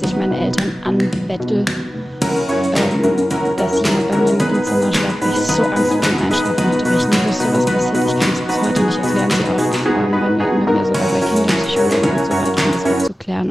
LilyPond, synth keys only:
\new Staff \with { instrumentName = "Synth keys" } { \time 4/4 \key b \major \tempo 4 = 110 << { r1 | r1 | r4. b''8 ais''8. gis''16 fis''16 e''16 dis''8 | r1 |
r1 | r1 | } \\ { <b dis' fis' b'>1 | <cis' e' fis' ais'>8 <cis' e' fis' cis''>8 <cis' e' fis' ais'>8 <cis' e' fis' ais'>8 <cis' e' fis' ais'>8 <cis' e' fis' ais'>8 <cis' e' fis' ais'>8 <cis' e' fis' ais'>8 | <b dis' gis' b'>8 <b dis' gis' b'>8 <b dis' gis' b'>8 <b dis' gis' b'>8 <b dis' gis' b'>8 <b dis' gis' b'>8 <b dis' gis' b'>8 <b dis' gis' b'>8 | <b dis' fis' b'>8 <b dis' fis' b'>8 <b dis' fis' cis''>8 <b dis' fis' b'>8 <b dis' fis' b'>8 <b dis' fis' b'>8 <b dis' fis' b'>8 <b dis' fis' b'>8 |
<b dis' fis' gis'>8 <b dis' fis' b'>8 <b dis' fis' b'>8 <b dis' fis' gis'>8 <b dis' fis' gis'>8 <b dis' fis' b'>8 <b dis' fis' gis'>8 <b dis' fis' ais'>8 | <cis' e' fis' ais' cis''>8 <cis' e' fis' ais' cis''>8 <cis' e' fis' ais' cis''>8 <cis' e' fis' ais' cis''>8 <cis' e' fis' ais' cis''>8 <cis' e' fis' ais' cis''>8 <cis' e' fis' ais' cis''>8 <cis' e' fis' ais' cis''>8 | } >> }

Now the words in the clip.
ich meine Eltern anbettel, ähm, dass jemand bei mir mit im Zimmer schläft, weil ich so Angst vor dem Einschlafen hatte, weil ich nie wusste, was passiert. Ich kann das bis heute nicht erklären, sie auch nicht. Sie waren bei mir, mit mir sogar bei Kinderpsychologen und so weiter, um das abzuklären.